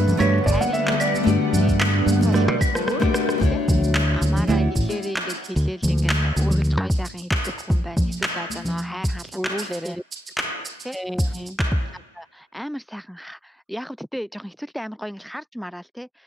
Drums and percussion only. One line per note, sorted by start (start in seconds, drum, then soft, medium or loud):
0.08 muted conga medium
0.08 low conga loud
0.08 shaker soft
0.20 claves medium
0.20 shaker soft
0.46 kick medium
0.46 shaker medium
0.61 muted conga medium
0.61 shaker soft
0.74 shaker soft
0.87 clap medium
0.87 muted conga medium
1.00 claves medium
1.00 shaker medium
1.14 muted conga medium
1.14 shaker soft
1.27 shaker soft
1.54 high conga medium
1.54 low conga loud
1.54 shaker medium
1.68 kick medium
1.68 shaker soft
1.80 clap medium
1.80 claves medium
1.80 shaker soft
2.07 high conga medium
2.07 shaker medium
2.21 muted conga medium
2.21 low conga loud
2.21 shaker soft
2.34 cross-stick medium
2.34 shaker soft
2.49 cross-stick medium
2.61 kick loud
2.61 claves medium
2.61 shaker medium
2.75 cross-stick medium
2.75 shaker soft
2.88 cross-stick medium
2.88 shaker soft
3.02 kick loud
3.02 cross-stick medium
3.02 muted conga medium
3.14 cross-stick loud
3.14 shaker medium
3.29 cross-stick medium
3.29 shaker soft
3.42 kick loud
3.42 shaker soft
3.68 kick loud
3.68 high conga medium
3.68 low conga medium
3.68 shaker medium
3.84 shaker soft
3.95 clap medium
3.95 shaker soft
4.22 high conga medium
4.22 shaker medium
4.37 low conga loud
4.37 shaker soft
4.49 shaker soft
4.76 kick medium
4.76 shaker medium
4.90 shaker soft
5.03 shaker soft
5.16 clap medium
5.30 shaker medium
5.44 shaker soft
5.57 shaker soft
5.82 high conga medium
5.82 low conga medium
5.82 shaker medium
5.98 shaker soft
6.10 clap medium
6.10 shaker soft
6.36 high conga medium
6.36 shaker medium
6.50 low conga medium
6.50 shaker soft
6.64 shaker soft
6.90 kick loud
6.90 shaker medium
7.05 shaker soft
7.18 shaker soft
7.31 kick loud
7.31 clap medium
7.45 shaker medium
7.58 shaker soft
7.70 kick loud
7.70 shaker soft
7.97 kick medium
7.97 high conga medium
7.97 low conga medium
7.97 shaker medium
8.12 shaker soft
8.23 clap medium
8.23 shaker soft
8.50 high conga medium
8.50 shaker medium
8.65 low conga loud
8.65 shaker soft
8.78 shaker soft
9.04 kick medium
9.04 shaker medium
9.19 shaker soft
9.32 shaker soft
9.45 clap medium
9.59 shaker medium
9.73 shaker soft
9.85 shaker soft
10.12 shaker medium
10.26 shaker soft
10.38 clap medium
10.38 shaker soft
10.65 shaker medium
10.80 shaker soft
10.92 shaker soft
11.19 kick medium
11.19 shaker medium
11.34 shaker soft
11.46 shaker soft
11.59 kick medium
11.59 clap medium
11.72 kick medium